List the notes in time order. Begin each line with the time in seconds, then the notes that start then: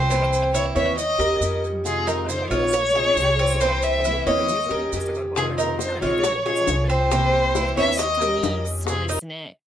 Already playing: C2 F4 C5
0.09 C3 E3 A#3 C4 E4, maracas
0.33 maracas
0.52 E3 A#3 C4 E4 C#5, maracas
0.75 D#2 E3 A#3 C4 E4 C#5 E5, maracas
0.97 D#5, muted steel-string acoustic guitar stroke, maracas
1.18 D#2 G3 C#4 G4 A#4, maracas
1.40 F2 D#3 G3 C#4 G4, maracas
1.64 maracas
1.84 C3 D#3 G#3 C4 F4 G#4, maracas
2.07 D#4 A#4, maracas
2.28 D#3 G#3 C4 F4 C5, maracas
2.50 A#1 D#3 G#3 C4 F4 C#5, maracas
2.73 C#5, muted steel-string acoustic guitar stroke, maracas
2.95 G#3 C#4 F4 G#4
3.16 C2 F3 G#3 C#4 F4, maracas
3.39 C4, maracas
3.60 C3 E3 A#3 C4 E4 C5, maracas
3.82 E5, maracas
4.04 E3 A#3 C4 E4, maracas
4.26 D#2 E3 A#3 C4 E4 C#5 D#5, maracas
4.48 muted steel-string acoustic guitar stroke, maracas
4.69 D#2 G3 C#4 G4 A#4
4.91 F2 D#3 G3 C#4 G4, maracas
5.15 maracas
5.35 C3 D#3 G#3 C4 F4 G#4, high bongo, maracas
5.58 D#4 A#4, high bongo, maracas
5.79 D#3 G#3 C4 F4 C5, high bongo, maracas
6.01 A#1 D#3 G#3 C4 F4 C#5, high bongo, maracas
6.24 C#5, muted steel-string acoustic guitar stroke, high bongo, maracas
6.45 G#3 C#4 F4 G#4 C#5, high bongo
6.67 C2 F3 G#3 C#4 F4, high bongo, low bongo, maracas
6.90 C4 C5, maracas
7.11 C3 E3 A#3 C4 E4, high bongo, maracas
7.33 high bongo
7.55 E3 A#3 C4 E4, high bongo, maracas
7.76 D#2 E3 A#3 C4 E4 C#5 E5, high bongo, maracas
7.99 D#5, muted steel-string acoustic guitar stroke, high bongo, maracas
8.20 G3 C#4 G4 A#4, high bongo, maracas
8.42 F2 D#3 G3 C#4 G4, high bongo, low bongo, maracas
8.65 maracas
8.87 C3 D#3 G#3 C4 F4 G#4, high bongo, maracas
9.09 D#4 A#4, high bongo, maracas